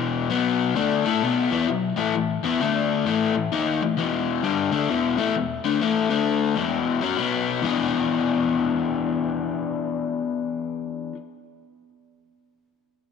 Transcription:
overdriven electric guitar
Already playing: E2 B2 E3
0.30 B2 F#3 B3
0.75 D3 A3 D4
1.05 A3 E4 A4
1.22 B2 F#3 B3
1.51 E3 B3 E4
1.68 B2 F#3
1.96 A2 E3 A3
2.15 A2 E3
2.43 E3 B3 E4
2.60 D3 A3 D4
3.06 A2 E3 A3
3.35 A2 E3
3.52 D#3 A#3 D#4
3.82 A2 E3
3.97 E2 B2 E3
4.43 G2 D3 G3
4.72 D3 A3 D4
4.89 E2 B2 E3
5.17 A2 E3 A3
5.36 E2 B2
5.64 D3 A3 D4
5.81 A2 E3 A3
6.10 D3 A3 D4
6.56 E2 B2 E3
7.02 F#3 C#4 F#4
7.18 B2 F#3 B3
7.62 E3 B3 D4
7.66 G#4

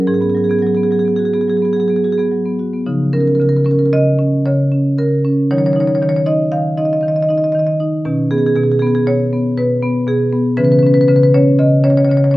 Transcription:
marimba
0.07 G#2 G#4
0.14 G#4
0.21 B3 G#4
0.30 G#4
0.35 F#3 G#4
0.44 G#4
0.49 B3 G#4
0.59 F#3 G#4
0.67 G#4
0.75 B3 G#4
0.83 G#4
0.91 F#3 G#4
0.99 G#4
1.05 B3 G#4
1.16 F#4 G#4
1.25 G#4
1.33 B3 G#4
1.41 G#4
1.48 F#3 G#4
1.57 G#4
1.62 B3 G#4
1.73 F#3 G#4
1.80 G#4
1.88 B3 G#4
1.96 G#4
2.04 F#4 G#4
2.12 G#4
2.18 B3 G#4
2.32 F#3
2.46 B3
2.59 F#4
2.73 B3
2.86 C#3 F3 D#4
3.13 C#4 A#4
3.21 A#4
3.27 A#4
3.35 A#4
3.40 C#3 A#4
3.49 A#4
3.57 A#4
3.65 C#4 A#4
3.71 A#4
3.79 A#4
3.86 A#4
3.93 C#3 D#5
4.19 C#4
4.45 C#3 C#5
4.72 C#4
4.98 C#3 A#4
5.24 C#4
5.51 D#3 F#3 D#4 C#5
5.58 C#5
5.66 C#5
5.73 D#4 C#5
5.80 C#5
5.88 C#5
5.95 C#5
6.02 D#3 C#5
6.09 C#5
6.16 C#5
6.26 D#4 D#5
6.52 D#3 F5
6.77 D#4 D#5
6.85 D#5
6.93 D#5
7.01 D#3 D#5
7.08 D#5
7.16 D#5
7.23 D#5
7.29 D#4 D#5
7.38 D#5
7.44 D#5
7.52 D#3 D#5
7.59 D#5
7.67 D#5
7.80 D#4
8.05 B2 D#3 C#4
8.31 B3 G#4
8.38 G#4
8.46 G#4
8.56 B2 G#4
8.64 G#4
8.72 G#4
8.79 B3 G#4
8.87 G#4
8.95 G#4
9.07 B2 C#5
9.33 B3
9.57 B2 B4
9.82 B3
10.07 B2 G#4
10.32 B3
10.57 C#3 E3 C#4 B4
10.64 B4
10.72 B4
10.79 B4
10.83 C#4 B4
10.94 B4
11.01 B4
11.08 C#3 B4
11.16 B4
11.23 B4
11.34 C#4 C#5
11.59 C#3 D#5
11.84 C#4 C#5
11.90 C#5
11.97 C#5
12.05 C#5
12.09 C#3 C#5
12.17 C#5
12.24 C#5
12.31 C#5

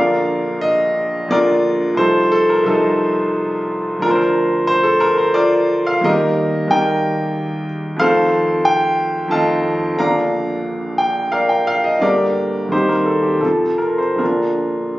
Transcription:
grand piano
Already playing: A#1 D3 A#3 F4 A#4 D5 F5
0.61 D#5
1.28 A#1 D3 A#3 F4 A#4 D5
1.94 C2 F3 D#4 C5
1.98 F4 A4
2.32 A4
2.49 A#4
2.63 C2 F3 A4
2.67 D#4 F4
3.99 D2 F3 D4 F4 A#4
4.10 C5
4.15 A#4
4.67 C5
4.83 A4
5.00 A#4
5.18 C5
5.34 F4 A#4 D5
5.87 F5
6.01 D#2 G3 A#3 D#4 D#5
6.05 G4 A#4
6.68 D#2 G3 A#3 D#4 A#4 G5
6.72 D#5
7.97 F2 D#3 A3 C4 F5
8.01 A4 C5
8.65 G5
9.28 F2 D#3 A3 C4 A5
9.32 D#5 F5
9.96 A#1 D3 F3 A#3 D5 F5 A#5
10.98 G5
11.32 A#4 D5 F5
11.49 G5
11.67 F5
11.84 D#5
11.99 G1 D3 G3 A#3 D5
12.03 G4 A#4
12.69 D#2 D#3 G3 C4 D#4 C5
12.73 G4
12.89 A#4
13.05 A4
13.23 G4
13.38 F2 C3 F3 A4
13.42 C4 F4
13.78 A#4
13.98 C5
14.15 A#1 D3 F3 A#3 A#4
14.20 D4 F4

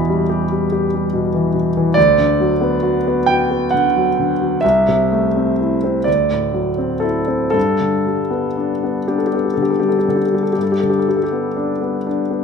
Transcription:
grand piano
Already playing: E2 B2 E3 B5
0.09 G3
0.30 G4
0.51 G3
0.72 G4
0.94 G3
1.13 B2
1.34 E3
1.54 B2
1.77 E3
1.94 D2 D5
2.18 D3
2.40 F#3
2.61 B3
2.83 F#4
3.07 B3
3.26 F#4 G5
3.51 B3
3.71 D3 F#5
3.96 F#3
4.19 D3
4.41 F#3
4.61 C2 E5
4.88 C3
5.12 A3
5.37 C4
5.61 E4
5.84 C4
6.04 D2 D5
6.31 A2
6.53 F#3
6.78 C4
7.00 E4 A4
7.27 C4
7.50 G2 A4
7.81 D3
8.07 G3
8.30 B3
8.57 D4
8.84 B3
9.07 D4 G4
9.18 A4
9.27 G4
9.33 B3 A4
9.45 G4
9.54 D3 A4
9.62 G4
9.70 A4
9.80 G3 G4
9.89 A4
9.99 G4
10.08 D3 A4
10.16 G4
10.25 A4
10.31 G3 G4
10.43 A4
10.53 G4
10.58 G2
10.63 A4
10.72 G4
10.80 D3 A4
10.90 G4
10.99 A4
11.08 G3 G4
11.16 A4
11.23 G4
11.32 B3
11.57 D4
11.81 B3
12.07 D4
12.31 B3

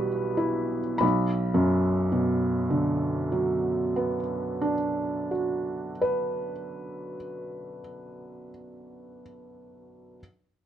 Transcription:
felt piano
Already playing: B1 B2 E3 G3 B4 B5
0.37 E4
0.98 B1 B5
1.54 F#2
2.12 B2
2.70 D3
3.32 F#3
3.96 B3
4.62 D4
5.31 F#4
6.01 B4

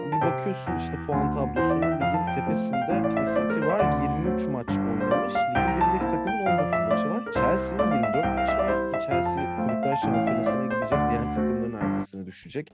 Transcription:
grand piano
Already playing: A#4 A#5
0.12 A5
0.21 C3 G4 G5
0.66 E2 E3
1.12 D2 D3
1.56 E2 E3 C5
1.70 D5
1.82 E5
1.91 G5
2.01 F2 F3 F5
2.14 A5
2.27 G5
2.46 F3 A3 C4
2.73 F5
2.81 G5
2.89 A1 A2 F5
3.04 D5
3.17 E5
3.27 C5
3.36 F3 A3 C4 D5
3.50 A#4
3.62 C5
3.69 E5
3.79 D2 D3 D5
4.24 F#3 A3 C4
4.68 G1 G2
5.00 C5
5.11 G3 A#3 F4 D5
5.35 F5
5.55 C2 C3 G5
5.67 A#5
5.81 A5
6.00 A#3 C4 E4
6.27 G5
6.46 F2 F3 F5
6.58 D5
6.73 E5
6.91 A3 C4 F4 D5
7.26 A#4
7.35 C2 C3 C5
7.79 A3 C4 F4 D5
7.91 F5
8.03 E5
8.14 F5
8.23 C2 C3 G5
8.37 F5
8.48 E5
8.59 D5
8.68 G3 C4 E4 C5
8.94 E5
9.11 F2 F3 F5
9.25 A5
9.37 G5
9.58 A3 C4 F4
9.69 E5
9.83 F5
9.92 A5
10.02 A1 A2 G5
10.14 F5
10.27 E5
10.46 A3 C4 F4 D5
10.70 C5
10.82 E5
10.92 D2 D3 D5
11.36 A3 C4 F#4
11.81 G1 G2

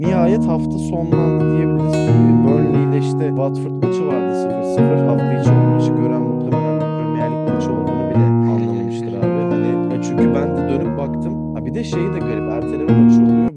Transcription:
steel-string acoustic guitar
0.04 D#2
1.12 D#3 F#4
1.40 F#4
1.79 D#4
1.93 F#4
2.07 A#2 A#3
2.47 F#4
2.74 C#3
3.82 F#3 F#4
4.10 C#4
4.50 F#4
4.77 C#3 A#3
5.18 C#4
5.45 B2 D#3 B3 D#4
6.52 D#3 D#4
6.80 D#4
7.21 D#4
7.47 F#2 B3
7.87 D#4
8.14 A#2
9.22 F3 F4
9.51 D4
9.90 F4
10.18 F2 A#3
10.57 D4
10.85 D#2
11.92 D#3 F#4
12.21 F#4
12.62 F#4
12.88 A#2 A#3
13.29 F#4

